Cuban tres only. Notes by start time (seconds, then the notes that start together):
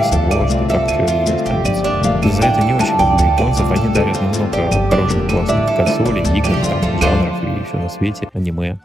Already playing: D5
0.12 A4
0.31 D5
0.70 A4
1.08 F4
1.46 G4
1.84 D4
2.23 A4
2.42 D4
2.61 A4
2.99 D5
3.19 A4
3.38 D5
3.76 A4
4.15 F4
4.53 G4
4.91 D4
5.29 A4
5.49 D4
5.68 A4
6.06 D5
6.25 A4
6.44 D5
6.83 A4
7.01 D4 A4 C5